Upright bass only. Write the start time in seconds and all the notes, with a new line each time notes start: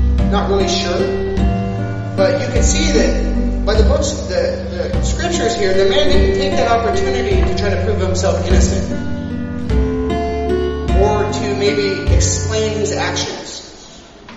Already playing: C2
0.18 B1
1.37 A1
2.56 G1
3.75 D2
4.93 B1
6.13 D2
7.31 F2
8.50 E2
9.70 D2
10.89 G2
12.07 F#2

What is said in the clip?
Not really sure. But you can see that by the books, the, the scriptures here, the man didn't take that opportunity to try to prove himself innocent. Or to maybe explain his actions.